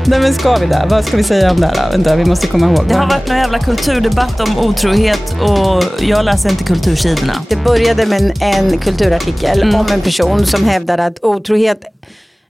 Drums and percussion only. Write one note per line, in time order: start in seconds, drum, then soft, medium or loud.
0.05 kick loud
0.05 closed hi-hat medium
0.14 snare soft
0.22 closed hi-hat medium
0.39 snare loud
0.39 closed hi-hat medium
0.56 snare medium
0.56 closed hi-hat medium
0.56 open hi-hat medium
0.73 closed hi-hat medium
0.90 kick loud
0.90 closed hi-hat medium
0.98 snare medium
1.07 snare loud
1.07 closed hi-hat medium
1.15 kick medium
1.24 snare loud
1.24 closed hi-hat medium
1.32 snare soft
1.41 kick loud
1.41 closed hi-hat medium
1.49 snare medium
1.58 kick medium
1.58 snare medium
1.58 closed hi-hat medium
1.66 closed hi-hat soft
1.75 snare loud
1.75 closed hi-hat medium
1.83 snare medium
1.91 closed hi-hat medium
2.00 closed hi-hat soft
2.08 closed hi-hat medium
2.25 kick loud
2.25 closed hi-hat medium
2.42 snare loud
2.42 closed hi-hat medium
2.51 snare soft
2.59 closed hi-hat medium
2.76 kick loud
2.76 closed hi-hat medium
2.93 closed hi-hat medium
3.10 snare loud
3.10 closed hi-hat medium
3.27 snare medium
3.27 closed hi-hat medium
3.27 open hi-hat medium
3.44 closed hi-hat medium
3.61 kick loud
3.61 closed hi-hat medium
3.70 snare medium
3.78 snare loud
3.78 closed hi-hat medium
3.86 kick medium
3.95 closed hi-hat medium
4.03 snare medium
4.12 kick loud
4.12 closed hi-hat medium
4.20 snare medium
4.29 kick medium
4.29 snare medium
4.29 closed hi-hat medium
4.37 closed hi-hat soft
4.46 snare loud
4.46 closed hi-hat medium
4.54 snare medium
4.63 closed hi-hat medium
4.71 closed hi-hat soft
4.80 closed hi-hat loud
4.80 closed hi-hat medium
4.97 kick loud
4.97 closed hi-hat medium
5.13 snare loud
5.13 closed hi-hat loud
5.13 closed hi-hat medium
5.22 snare soft
5.30 closed hi-hat medium
5.47 kick loud
5.47 closed hi-hat loud
5.47 closed hi-hat medium
5.56 snare soft
5.56 snare medium
5.64 kick medium
5.64 closed hi-hat medium
5.81 snare loud
5.81 closed hi-hat loud
5.81 closed hi-hat medium
5.98 snare medium
5.98 closed hi-hat medium
5.98 open hi-hat medium
6.15 closed hi-hat loud
6.15 closed hi-hat medium
6.32 kick loud
6.32 closed hi-hat medium
6.49 snare loud
6.49 closed hi-hat loud
6.49 closed hi-hat medium
6.58 snare soft
6.66 closed hi-hat medium
6.75 snare soft
6.75 closed hi-hat soft
6.83 kick loud
6.83 closed hi-hat loud
6.83 closed hi-hat medium
6.83 crash loud
7.00 kick medium
7.00 snare medium
7.00 closed hi-hat medium
7.08 closed hi-hat soft
7.17 snare loud
7.17 closed hi-hat medium
7.25 snare medium
7.34 snare medium
7.34 closed hi-hat medium
7.42 closed hi-hat soft
7.51 closed hi-hat loud
7.51 closed hi-hat medium
7.68 kick loud
7.68 closed hi-hat medium
7.76 snare medium
7.85 snare loud
7.85 closed hi-hat loud
7.85 closed hi-hat medium
7.93 snare soft
8.02 snare medium
8.02 closed hi-hat medium
8.02 open hi-hat medium
8.06 snare medium
8.06 closed hi-hat medium
8.10 snare loud
8.10 closed hi-hat medium
8.19 kick loud
8.19 closed hi-hat loud
8.19 closed hi-hat medium
8.36 kick medium
8.36 closed hi-hat medium
8.52 snare loud
8.52 closed hi-hat medium
8.69 closed hi-hat medium
8.86 closed hi-hat medium
9.03 kick loud
9.03 closed hi-hat medium
9.12 snare soft
9.20 snare loud
9.20 closed hi-hat medium
9.29 kick medium
9.29 snare soft
9.37 closed hi-hat medium
9.37 open hi-hat medium
9.46 snare loud
9.46 snare soft
9.46 closed hi-hat medium
9.54 kick loud
9.54 closed hi-hat medium
9.71 kick medium
9.71 snare medium
9.71 closed hi-hat medium
9.80 closed hi-hat soft
9.88 snare loud
9.88 closed hi-hat medium
9.97 snare medium
10.05 snare medium
10.05 closed hi-hat medium
10.14 closed hi-hat soft
10.22 closed hi-hat medium
10.39 kick loud
10.39 closed hi-hat medium
10.47 snare medium
10.56 snare loud
10.56 closed hi-hat loud
10.56 closed hi-hat medium
10.64 snare soft
10.73 closed hi-hat medium
10.73 open hi-hat medium